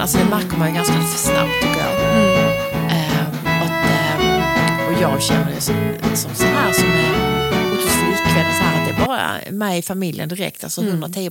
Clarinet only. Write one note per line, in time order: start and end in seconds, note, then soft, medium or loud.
3.45 3.67 E4 medium
3.69 4.16 E4 medium
4.17 4.39 F#4 medium
4.40 4.78 E4 medium
4.78 5.29 E4 medium
6.39 6.53 F#4 medium
6.56 6.63 F#4 medium
6.63 7.15 F#4 medium
7.13 7.53 A4 medium
7.52 7.90 F#4 medium
7.89 8.11 E4 medium
8.12 9.06 E4 medium